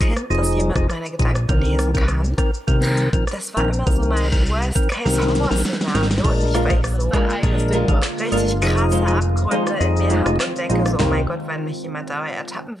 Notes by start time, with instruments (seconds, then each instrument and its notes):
0.00 tonewheel organ F3 D#4 G#4, kick, closed hi-hat, shaker
0.17 cross-stick, shaker
0.30 analog synth bass F1, tonewheel organ F3 D#4 G#4, shaker
0.46 shaker
0.60 closed hi-hat, shaker
0.76 analog synth bass F1, tonewheel organ F3 D#4 G#4, kick, cross-stick, shaker
0.90 cross-stick, shaker
1.06 shaker
1.19 analog synth bass A#1, tonewheel organ F3 D#4 G#4, kick, closed hi-hat, shaker
1.35 cross-stick, shaker
1.49 analog synth bass C2, tonewheel organ D#3 C4 A#4, kick, shaker
1.65 shaker
1.79 cross-stick, closed hi-hat, shaker
1.94 tonewheel organ D#3 C4 A#4, kick, shaker
2.08 cross-stick, shaker
2.24 shaker
2.38 tonewheel organ D#3 C4 A#4, kick, cross-stick, closed hi-hat, shaker
2.54 shaker
2.67 analog synth bass C2, tonewheel organ D#3 C4 A#4, kick, shaker
2.84 shaker
2.97 closed hi-hat, shaker
3.13 analog synth bass A#1, tonewheel organ D#3 C4 A#4, kick, shaker
3.27 cross-stick, shaker
3.43 shaker
3.57 analog synth bass A#1, tonewheel organ D#3 C4 A#4, closed hi-hat, shaker
3.73 shaker
3.86 analog synth bass C2, tonewheel organ D#3 C4 A#4, kick, shaker
4.02 shaker
4.17 closed hi-hat, shaker
4.32 tonewheel organ D#3 C4 A#4, kick, shaker
4.46 shaker
4.62 shaker
4.75 tonewheel organ D#3 C4 A#4, kick, closed hi-hat, shaker
4.92 cross-stick, shaker
5.05 analog synth bass C2, tonewheel organ D#3 C4 A#4, snare, shaker
5.14 snare
5.21 snare, shaker
5.28 snare
5.35 snare, closed hi-hat, shaker
5.43 snare
5.50 analog synth bass A#1, tonewheel organ D#3 C4 A#4, snare, shaker
5.58 snare
5.65 snare, shaker
5.73 snare
5.81 snare, shaker
5.88 snare
5.94 analog synth bass G#1, tonewheel organ D#3 C4 A#4, snare, closed hi-hat, shaker
6.03 snare
6.11 snare, shaker
6.18 snare
6.24 analog synth bass A#1, ambient pad D3 G#3 A#3 F4, tonewheel organ G#3 D4 A#4, kick, crash, shaker
6.40 shaker
6.53 nylon-string guitar G#3 D4 F4 A#4, cross-stick, closed hi-hat, shaker
6.69 tonewheel organ G#3 D4 A#4, kick, shaker
6.84 cross-stick, shaker
7.00 shaker
7.13 nylon-string guitar G#3 D4 F4 A#4, tonewheel organ G#3 D4 A#4, kick, cross-stick, closed hi-hat, shaker
7.30 shaker
7.43 analog synth bass A#1, tonewheel organ G#3 D4 A#4, kick, shaker
7.59 shaker
7.72 nylon-string guitar G#3 D4 F4 A#4, closed hi-hat, shaker
7.88 analog synth bass G#1, tonewheel organ G#3 D4 A#4, kick, shaker
8.02 cross-stick, clap, shaker
8.18 shaker
8.32 analog synth bass G1, nylon-string guitar G#3 D4 F4 A#4, tonewheel organ G#3 D4 A#4, closed hi-hat, shaker
8.48 shaker
8.62 analog synth bass F1, ambient pad D#3 C4, tonewheel organ F3 D#4 G#4, shaker
8.77 shaker
8.91 nylon-string guitar G#3 D#4 F4 C5, closed hi-hat, shaker
9.07 tonewheel organ F3 D#4 G#4, shaker
9.21 shaker
9.37 shaker
9.50 tonewheel organ F3 D#4 G#4, nylon-string guitar G#3 D#4 F4 C5, closed hi-hat, shaker
9.67 cross-stick, shaker
9.80 analog synth bass F1, tonewheel organ F3 D#4 G#4, shaker
9.97 shaker
10.10 nylon-string guitar G#3 D#4 F4 C5, closed hi-hat, shaker
10.26 analog synth bass F1, tonewheel organ F3 D#4 G#4, cross-stick, shaker
10.40 cross-stick, clap, shaker
10.56 shaker
10.69 analog synth bass A#1, tonewheel organ F3 D#4 G#4, nylon-string guitar G#3 D#4 F4 C5, closed hi-hat, shaker
10.86 cross-stick, shaker
10.99 analog synth bass C2, tonewheel organ D#3 C4 A#4, nylon-string guitar A#3 D#4 G4 C5, snare, clap, floor tom